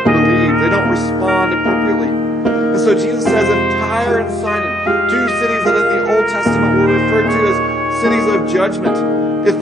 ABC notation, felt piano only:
X:1
M:4/4
L:1/8
Q:1/4=75
K:Ebmix
V:1 name="Felt piano"
[B,EA]2 [B,EA]2 [B,EA]2 [B,EB]2 | [A,FG]2 [A,FG]2 [A,FG]2 [A,FB]2 | [B,EA]2 [B,EA]2 [B,EA]2 [B,EA]2 |]
V:2 name="Felt piano" clef=bass
[E,,B,,]8 | [F,,C,]8 | [E,,B,,]8 |]